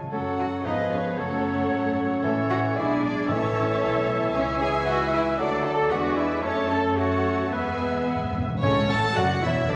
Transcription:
Already playing: flute section A5
0.03 timpani C#3
0.11 double bass section F#2, french horn section F#3 C#4, bassoon F#3, cello section A3, violin section A4 F#5, clarinet A4, viola section A4, flute section A4, oboe C#5
0.38 cello section F#4, violin section F#5, flute section F#5
0.64 double bass section G#1, french horn section F3 B3, bassoon F3, cello section D#4, viola section G#4 B4, clarinet G#4, oboe B4, violin section D#5 F5, flute section D#5
0.91 cello section C#4, violin section C#5, flute section C#5
1.16 double bass section F#1, french horn section F#3 C#4, bassoon F#3, cello section A3, violin section A4 F#5, viola section A4 C#5, flute section A4, clarinet A4, oboe C#5
1.71 double bass section G#1
2.22 double bass section A1, timpani A2, bassoon E3, french horn section E3, cello section A3, violin section A4 E5, viola section A4 C#5, flute section A4, clarinet A4, oboe C#5
2.50 cello section F#4, violin section F#5, flute section F#5
2.76 double bass section B1, bassoon G#3, french horn section G#3 D4, cello section E4, viola section G#4 D5, clarinet G#4, oboe D5, violin section E5 G#5, flute section E5
3.02 cello section D4, violin section D5, flute section D5
3.28 double bass section A1, timpani A2, bassoon E3, french horn section A3 E4, cello section C#4, clarinet A4, violin section C#5 A5, viola section C#5 E5, flute section C#5, oboe E5
3.82 double bass section B1
4.32 double bass section C#2, bassoon E3, french horn section G#3, cello section C#4, clarinet G#4, violin section C#5 G#5, viola section C#5 E5, flute section C#5, oboe E5
4.60 cello section G#4, violin section G#5, flute section G#5
4.85 cello section F#4, viola section B4, violin section F#5, flute section F#5
5.11 cello section E4, violin section E5, flute section E5
5.37 double bass section D2, bassoon F#3, french horn section A3 F#4, cello section D4, clarinet A4, viola section A4 D5, flute section D5, violin section D5 F#5, oboe D5
5.63 cello section A4, violin section A5, flute section A5
5.90 double bass section E2, french horn section G#3 D4, bassoon G#3, cello section F#4, viola section G#4 D5, clarinet B4, oboe D5, violin section E5 F#5, flute section F#5
6.16 cello section E4, violin section E5, flute section E5
6.42 double bass section F#2, french horn section A3 C#4, bassoon A3, cello section C#4, clarinet A4, viola section A4 C#5, violin section C#5 A5, oboe C#5, flute section C#5
6.69 cello section A4, violin section A5, flute section A5
6.96 bassoon A3, cello section F#4, clarinet A4, viola section A4 C#5, oboe C#5, violin section F#5 A5, flute section F#5
7.52 timpani E2, double bass section E2, french horn section G#3 B3, cello section B3, bassoon B3, clarinet G#4, oboe B4, violin section B4 G#5, viola section B4 E5, flute section B4
7.60 timpani E2
7.68 timpani E2
7.76 timpani E2
7.84 timpani E2
7.92 timpani E2
8.00 timpani E2
8.07 timpani E2, oboe F#5
8.15 timpani E2
8.23 timpani E2
8.31 timpani E2
8.36 timpani E2, oboe E5
8.46 timpani E2
8.54 timpani E2
8.62 double bass section C#2, cello section C#2, timpani A2, french horn section C#3, viola section C#4, clarinet C#4, flute section A4, violin section C#5, oboe C#5
8.88 double bass section A1, cello section A2, french horn section A3, clarinet A4, viola section A4, flute section F#5, violin section A5, oboe A5
9.15 double bass section F#1, cello section F#2, french horn section F#3, viola section F#4, clarinet F#4, flute section D5, oboe F#5, violin section F#5
9.42 double bass section E1, cello section E2, french horn section E3, viola section E4, clarinet E4, flute section C#5, oboe E5, violin section E5
9.68 double bass section D2, cello section D2, french horn section D3, viola section D4, clarinet D4, flute section B4, violin section D5, oboe D5

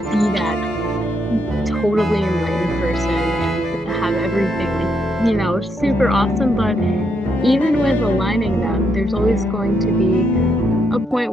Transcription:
0.03 double bass D2, grand piano D2 D3 F3 A3 D4 A4, cello F4, bandoneon F4 A4 D5
0.74 grand piano A1 A2 F3 A3 D4, double bass A1
0.78 grand piano A4
1.01 cello D4
1.47 double bass D2, grand piano D2 D3 F3 A3 D4 A4, bandoneon B4
1.73 bandoneon C5
1.94 grand piano E2 E3 B3 D4 G#4, double bass E2, cello E4, bandoneon G#4 B4 E5
2.21 bandoneon G#4 B4 D5
2.66 double bass B1, grand piano B1 B2 E3 B3 D4 G#4, bandoneon D5
2.92 bandoneon G#4 B4 E5
3.16 bandoneon F5
3.38 grand piano E2 E3 B3 D4 G#4, double bass E2, bandoneon E5
3.64 bandoneon D5
3.85 double bass A1, grand piano A1 A2 E3 A3 C4, cello E4, bandoneon E4 A4 C5
3.89 grand piano A4
4.35 cello C4
4.57 double bass E1, grand piano E1 E2 E3 A3 C4 A4
5.32 double bass A1, grand piano A1 A2 E3 A3 C4 A4
5.80 double bass C2, grand piano C2 C3 D3 G3 C4 G4, cello G3
6.29 cello A3
6.53 double bass G1, grand piano G1 G2 D3 G3 C4 G4
6.77 double bass F2, grand piano F2 C3 F3 G#3 F4, cello G#3
7.25 double bass C2, grand piano C2 C3 F3 G#3 F4, cello C4
7.61 cello E4
7.71 double bass A#1, grand piano A#1 A#2 D3 F3 A#3, cello D4
7.75 grand piano F4
8.09 cello C4
8.21 cello A#3
8.44 double bass F1, grand piano F1 F2 D3 F3 A#3 F4
8.68 double bass B1, grand piano B1 B2 D3 G3 B3 E4, cello A3
9.15 double bass B1, grand piano B1 B2 D3 G3 B3 E4, cello G3
9.61 double bass A1, grand piano A1 A2 C3 E3 A3 E4, cello A3
10.12 cello B3
10.34 double bass E1, grand piano E1 E2 C3 E3 A3 E4
10.57 double bass A1, grand piano A1 A2 D3 F#3 A3 F#4, cello A3

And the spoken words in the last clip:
be that totally enlightened person and have everything like, you know, super awesome, but even with aligning them, there's always going to be a point